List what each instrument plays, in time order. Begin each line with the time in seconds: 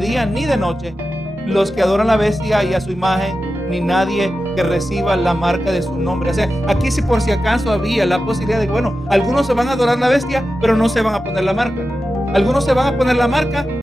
Already playing: double bass section C2, marimba C3, xylophone F5, grand piano F5
0.09 marimba D#3, clean electric guitar D4
0.22 grand piano D#5
0.35 marimba C3, clean electric guitar A#4
0.48 marimba A#3, clean electric guitar D#4, grand piano C5, xylophone A#5
0.61 grand piano F5
0.99 marimba D#3, clean electric guitar F4, grand piano D5
1.12 clean electric guitar F4
1.25 grand piano D#5
1.38 marimba A#3, clean electric guitar C4
1.50 clean electric guitar D#4, grand piano A#4
1.63 grand piano C5
1.76 marimba G3, xylophone F5
1.89 grand piano G4
2.02 marimba C3, grand piano F5, xylophone F5
2.14 marimba D#3, clean electric guitar D4
2.28 grand piano D#5
2.40 marimba C3, clean electric guitar A#4
2.52 marimba A#3, clean electric guitar D#4, grand piano C5, xylophone A#5
2.66 grand piano F5
3.04 double bass section C2, marimba F3, clean electric guitar A#4, alto flute A#4, grand piano F5
3.17 clean electric guitar A#4
3.29 alto flute A#4, grand piano A#5
3.43 clean electric guitar C4, marimba D4
3.55 clean electric guitar F4, alto flute A#4, grand piano C5
3.69 grand piano D5
3.81 marimba C4, alto flute A#4, xylophone A#5
3.95 grand piano A#4
4.07 marimba C3, xylophone A#5, grand piano C6
4.11 alto flute A#4
4.20 marimba F3, clean electric guitar D4
4.33 grand piano A#5
4.37 alto flute A#4
4.45 marimba C3, clean electric guitar D5
4.58 marimba D4, clean electric guitar F4, grand piano D5, xylophone D6
4.64 alto flute A#4
4.71 grand piano C6
4.90 alto flute A#4
4.96 grand piano F5, xylophone F5
5.09 marimba F3, clean electric guitar A#4, grand piano F5
5.16 alto flute A#4
5.22 clean electric guitar A#4
5.35 grand piano A#5
5.43 alto flute A#4
5.48 clean electric guitar C4, marimba D4
5.60 clean electric guitar F4, grand piano C5
5.69 alto flute A#4, grand piano D5
5.86 marimba C4, xylophone A#5
5.96 alto flute A#4, grand piano A#4
6.12 marimba C3, xylophone A#5, grand piano C6
6.23 marimba F3, clean electric guitar D4, alto flute A#4
6.38 grand piano A#5
6.49 marimba C3, alto flute A#4, clean electric guitar D5
6.63 marimba D4, clean electric guitar F4, grand piano D5, xylophone D6
6.75 alto flute A#4, grand piano C6
7.02 grand piano F5, xylophone F5
7.14 marimba F3, clean electric guitar A#4, grand piano F5
7.27 clean electric guitar A#4
7.40 grand piano A#5
7.53 clean electric guitar C4, marimba D4
7.66 marimba D3, clean electric guitar F4, grand piano C5
7.79 grand piano D5, xylophone D6
7.91 marimba C4, xylophone A#5
8.04 grand piano A#4
8.17 marimba C3, clean electric guitar F4, xylophone A#5, grand piano C6
8.30 marimba F3, clean electric guitar D4
8.43 grand piano A#5
8.55 marimba C3, clean electric guitar D5
8.68 marimba D4, clean electric guitar F4, grand piano D5, xylophone D6
8.81 grand piano C6
9.06 grand piano F5, xylophone F5
9.19 marimba F3, clean electric guitar A#4, grand piano F5
9.32 clean electric guitar A#4
9.46 grand piano A#5
9.58 clean electric guitar C4, marimba D4
9.71 marimba D3, clean electric guitar F4, grand piano C5
9.84 grand piano D5, xylophone D6
9.97 marimba C4, xylophone A#5
10.09 grand piano A#4
10.22 marimba C3, clean electric guitar F4, xylophone A#5, grand piano C6
10.35 marimba F3, clean electric guitar D4
10.49 grand piano A#5
10.61 marimba C3, clean electric guitar D5
10.73 marimba D4, clean electric guitar F4, grand piano D5, xylophone D6
10.87 grand piano C6
11.12 grand piano F5, xylophone F5
11.25 double bass section C2, marimba D#3, clean electric guitar F4, alto flute A#4, grand piano D5
11.38 clean electric guitar F4
11.51 alto flute A#4, grand piano D#5
11.64 marimba A#3, clean electric guitar C4
11.76 marimba D3, clean electric guitar D#4, grand piano A#4, alto flute A#4
11.89 grand piano C5, xylophone A#5
12.02 marimba G3, alto flute A#4, xylophone F5
12.15 grand piano G4, xylophone G5
12.28 marimba C3, clean electric guitar D#4, alto flute A#4, xylophone F5, grand piano F5
12.40 marimba D#3, clean electric guitar D4
12.53 grand piano D#5
12.58 alto flute A#4
12.66 marimba C3, clean electric guitar A#4
12.78 marimba A#3, clean electric guitar D#4, grand piano C5, xylophone A#5
12.84 alto flute A#4
12.91 grand piano F5
13.05 clean electric guitar A#4
13.11 alto flute A#4
13.17 grand piano D5, xylophone D#5
13.29 marimba D#3, clean electric guitar F4, grand piano D5
13.37 alto flute A#4
13.44 clean electric guitar F4
13.56 grand piano D#5
13.64 alto flute A#4
13.68 marimba A#3, clean electric guitar C4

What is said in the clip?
día ni de noche. Los que adoran a la bestia y a su imagen, ni nadie que reciba la marca de su nombre. O sea, aquí si por si acaso había la posibilidad de que, bueno, algunos se van a adorar la bestia, pero no se van a poner la marca. Algunos se van a poner la marca,